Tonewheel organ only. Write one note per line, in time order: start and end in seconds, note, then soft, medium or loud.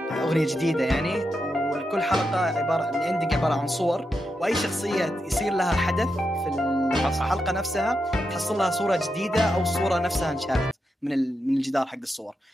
0.00 0.87 C4 soft
0.00 0.87 E4 medium
0.00 0.88 G4 medium
0.00 0.87 A#4 medium
0.91 5.69 D4 medium
0.91 5.69 F4 medium
0.91 5.69 G4 medium
0.91 5.69 B4 medium
5.74 10.53 D#4 medium
5.74 10.52 F4 medium
5.74 10.52 A4 medium
5.74 10.52 C5 medium
10.56 10.71 E4 medium
10.56 10.71 G4 medium
10.56 10.71 A#4 medium
10.56 10.71 C5 medium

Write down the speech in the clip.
أغنية جديدة يعني. وكل حلقة عباره ال ending عبارة عن صور. وأي شخصية يصير لها حدث في الحلقة. الحلقة نفسها تحصل لها صورة جديدة أو الصورة نفسها انشالت من من الجدار حق الصور.